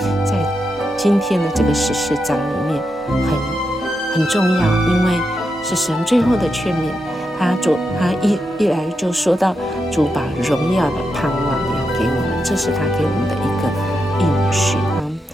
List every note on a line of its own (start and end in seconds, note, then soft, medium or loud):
0.00 0.64 G1 medium
0.00 0.64 G2 medium
0.00 3.10 B3 medium
0.00 0.30 B3 medium
0.00 0.30 D4 medium
0.00 3.08 D4 medium
0.00 0.81 E5 medium
0.00 1.17 G5 medium
0.78 1.36 B3 medium
0.78 1.35 D4 medium
0.78 1.35 G4 medium
0.78 1.35 B4 medium
0.78 1.57 D5 medium
1.17 1.36 A5 medium
1.35 1.54 F#5 medium
1.35 1.55 F#5 medium
1.54 2.16 D2 medium
1.54 1.82 B3 medium
1.54 1.82 D4 medium
1.54 2.31 B4 medium
1.54 2.69 G5 medium
1.54 2.68 G5 medium
2.30 2.88 B3 medium
2.30 2.88 D4 medium
2.30 2.89 G4 medium
2.30 2.88 B4 medium
2.30 2.71 D5 medium
2.70 3.57 E5 medium
3.08 3.68 C2 medium
3.08 3.68 C3 medium
3.08 3.35 C4 medium
3.08 6.77 C4 medium
3.08 3.35 E4 medium
3.08 5.87 E4 medium
3.08 3.79 C6 medium
3.08 3.80 C6 loud
3.83 4.41 C4 medium
3.83 4.41 E4 medium
3.83 4.41 G4 medium
3.83 4.40 E5 medium
3.83 4.61 G5 medium
3.83 4.22 G6 medium
3.83 4.22 G6 loud
4.21 4.60 E6 loud
4.21 4.61 E6 medium
4.58 5.21 A1 medium
4.58 5.22 A2 medium
4.58 4.87 C4 medium
4.58 4.87 E4 medium
4.58 5.39 F#5 medium
4.58 5.11 D6 loud
4.58 5.12 D6 medium
5.11 5.37 C6 medium
5.11 5.38 C6 medium
5.37 6.01 C4 medium
5.37 6.00 E4 medium
5.37 6.00 A4 medium
5.37 6.24 E5 medium
5.37 6.00 E5 medium
5.37 5.91 B5 medium
5.37 5.93 B5 medium
5.92 6.21 A5 medium
5.92 6.22 A5 medium
6.21 6.90 B1 medium
6.21 7.44 B2 medium
6.21 6.90 B2 medium
6.21 6.54 B3 medium
6.21 9.18 D#4 medium
6.21 6.54 D#4 medium
6.21 9.15 D#5 medium
6.21 7.05 G5 medium
6.21 7.06 G5 medium
7.06 9.18 B3 medium
7.06 7.87 B3 medium
7.06 7.71 F#4 medium
7.06 7.71 B4 soft
7.06 8.73 F#5 medium
7.89 8.55 F#1 medium
7.89 8.56 F#2 medium
7.89 8.20 B3 medium
7.89 8.21 D#4 medium
7.89 8.31 F#4 medium
8.31 8.72 E4 medium
8.73 9.56 D#4 medium
8.73 9.35 F#4 soft
8.73 9.35 B4 medium
9.55 12.58 E1 medium
9.55 12.58 E2 soft
9.55 9.74 G3 soft
9.55 10.30 B3 medium
9.55 9.85 B3 medium
9.55 9.74 E4 soft
9.55 9.98 G4 medium
9.55 9.84 G4 soft
9.55 9.74 B4 soft
9.55 10.31 G5 medium
9.75 9.95 B3 soft
9.75 9.95 G4 soft
9.75 9.95 E5 soft
9.94 10.14 G3 soft
9.94 10.15 E4 soft
9.94 10.37 E4 soft
9.94 10.14 B4 soft
10.13 10.34 B3 soft
10.13 10.33 G4 soft
10.13 10.33 E5 soft
10.33 10.52 G3 soft
10.33 11.14 B3 medium
10.33 10.51 E4 soft
10.33 10.52 E4 soft
10.33 11.14 F#4 soft
10.33 10.52 B4 soft
10.33 10.73 D6 medium
10.33 10.74 D6 medium
10.51 10.73 B3 soft
10.51 10.72 G4 soft
10.51 10.73 G4 soft
10.51 10.72 E5 soft
10.71 10.92 G3 soft
10.71 10.92 E4 soft
10.71 10.91 B4 soft
10.71 11.11 C6 medium
10.90 11.12 B3 soft
10.90 11.11 G4 soft
10.90 11.12 G4 soft
10.90 11.10 E5 soft
11.10 11.30 G3 soft
11.10 11.40 B3 medium
11.10 11.52 D4 medium
11.10 11.29 E4 soft
11.10 11.30 E4 soft
11.10 12.61 G4 soft
11.10 11.40 G4 medium
11.10 11.28 B4 soft
11.10 11.90 E5 medium
11.10 12.25 B5 medium
11.10 12.26 B5 medium
11.30 11.50 B3 soft
11.30 11.49 G4 soft
11.30 11.50 G4 soft
11.30 11.50 E5 soft
11.49 11.70 G3 soft
11.49 11.90 C4 medium
11.49 11.69 E4 soft
11.49 11.69 B4 soft
11.68 11.88 B3 soft
11.68 11.87 G4 soft
11.68 11.88 G4 soft
11.68 11.88 E5 soft
11.89 12.06 G3 soft
11.89 12.62 B3 medium
11.89 12.06 E4 soft
11.89 12.06 B4 soft
11.89 12.62 G5 medium
12.06 12.25 B3 soft
12.06 12.25 G4 soft
12.06 12.26 G4 soft
12.06 12.26 E5 soft
12.24 12.44 G3 soft
12.24 12.43 E4 soft
12.24 12.44 E4 soft
12.24 12.44 B4 soft
12.24 12.63 A5 medium
12.43 12.62 B3 soft
12.43 12.62 G4 soft
12.43 12.63 G4 soft
12.43 12.63 E5 soft
12.61 15.00 G1 medium
12.61 15.00 G2 medium
12.61 12.79 G3 medium
12.61 12.89 B3 medium
12.61 13.03 B3 medium
12.61 12.79 D4 medium
12.61 13.39 G4 medium
12.61 12.89 G4 medium
12.61 12.80 B4 soft
12.61 13.03 B4 medium
12.61 13.75 G5 medium
12.80 12.99 B3 soft
12.80 13.01 G4 soft
12.80 13.00 D5 soft
12.99 13.19 G3 soft
12.99 13.40 C4 medium
12.99 13.18 D4 medium
12.99 13.20 B4 soft
12.99 14.14 D5 medium
13.18 13.37 B3 soft
13.18 13.38 G4 soft
13.18 13.38 D5 soft
13.37 13.54 G3 soft
13.37 13.55 D4 medium
13.37 13.76 D4 medium
13.37 14.16 A4 medium
13.37 13.56 B4 soft
13.57 13.75 B3 soft
13.57 13.75 G4 soft
13.57 13.76 D5 soft
13.75 13.94 G3 medium
13.75 13.94 D4 medium
13.75 14.88 D4 medium
13.75 13.94 B4 medium
13.75 14.12 A5 medium
13.75 14.13 A5 medium
13.93 14.12 B3 soft
13.93 14.13 G4 soft
13.93 14.12 D5 medium
14.12 14.30 G3 medium
14.12 14.41 B3 medium
14.12 14.30 D4 medium
14.12 14.52 G4 medium
14.12 14.41 G4 medium
14.12 14.31 B4 medium
14.12 14.53 E5 medium
14.12 15.00 G5 medium
14.31 14.50 B3 medium
14.31 14.51 G4 medium
14.31 14.51 D5 soft
14.50 14.70 G3 medium
14.50 14.70 D4 medium
14.50 14.70 B4 medium
14.50 14.91 D5 medium
14.54 14.94 F#4 medium
14.69 14.90 B3 soft
14.69 14.89 G4 medium
14.69 14.89 D5 soft
14.89 15.00 G3 medium
14.89 15.00 B3 medium
14.89 15.00 D4 medium
14.89 15.00 E4 medium
14.89 15.00 B4 medium
14.89 15.00 E5 medium